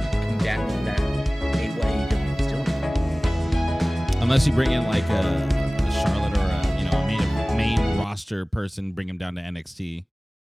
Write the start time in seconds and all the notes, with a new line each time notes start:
Already playing: G#2 G#3 B3 E4 G#4 B4 E5
0.00 snare, shaker
0.12 G#2, kick, closed hi-hat, shaker
0.29 shaker
0.40 G#1 C#5, snare, clap, closed hi-hat, shaker
0.56 B3 E4 G#4 B4, shaker
0.69 B1 D#5, closed hi-hat, shaker
0.84 shaker
0.97 C#2 C#3 C#4 E4 G#4 C#5, kick, closed hi-hat, shaker
1.14 shaker
1.26 E5, kick, closed hi-hat, shaker
1.41 C#2 C#4 E4 G#4 C#5, shaker
1.53 snare, clap, closed hi-hat, shaker
1.70 closed hi-hat, shaker
1.81 C#2 C#4 E4 G#4 C#5 F#5, kick, closed hi-hat, shaker
1.98 shaker
2.11 C#2 E5, kick, closed hi-hat, shaker
2.27 shaker
2.39 C#3, kick, closed hi-hat, shaker
2.54 shaker
2.67 C#2, snare, clap, closed hi-hat, shaker
2.82 C#4 E4 G#4 D#5, shaker
2.95 D#2, kick, open hi-hat, shaker
3.11 shaker
3.23 E2 E3 G#3 B3 E4 G#4 B4 E5, kick, crash, shaker
3.40 shaker
3.52 E2 G#5, kick, closed hi-hat, shaker
3.67 B3 E4 G#4 B4 D#5, shaker
3.80 E2 G#5, snare, clap, closed hi-hat, shaker
3.96 shaker
4.09 F#2 F#5, kick, closed hi-hat, shaker
4.24 B3 E4 B4, shaker
4.37 E2 E5, kick, closed hi-hat, shaker
4.52 shaker
4.65 E3 G#3 B3 E4 G#4 B4 E5, kick, closed hi-hat, shaker
4.81 shaker
4.93 E2, snare, clap, closed hi-hat, shaker
5.09 B3 E4 G#4 B4 C#5, shaker
5.21 C#2 C#3 G#3 C#4 E4 G#4 C#5 E5, closed hi-hat
5.37 shaker
5.50 E5, kick, closed hi-hat, shaker
5.67 shaker
5.79 C#2 G#5, kick, closed hi-hat, shaker
5.94 C#4 E4 G#4 C#5 E5, shaker
6.06 C#2 G#5, snare, clap, closed hi-hat, shaker
6.22 shaker
6.35 C#2 F#5, kick, closed hi-hat, shaker
6.50 C#4 E4 G#4, shaker
6.63 C#2 E5, kick, closed hi-hat, shaker
6.79 snare, shaker
6.91 C#3 G#3 C#4 E4 G#4 C#5 F#5 B5, kick, closed hi-hat, shaker
7.08 shaker
7.19 C#2 A5, snare, clap, closed hi-hat, shaker
7.35 C#4 E4 G#4 C#5 E5, shaker
7.48 C#2 E4 G#4 C#5 F#5 G#5, closed hi-hat
7.64 shaker
7.76 E2 E3 G#3 B3 E4 G#4 B4 E5 F#5, kick, closed hi-hat, shaker
7.93 shaker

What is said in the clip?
combating that a what aew was doing Unless you bring in like a, a Charlotte or a you know a main of main roster person, bring him down to NXT.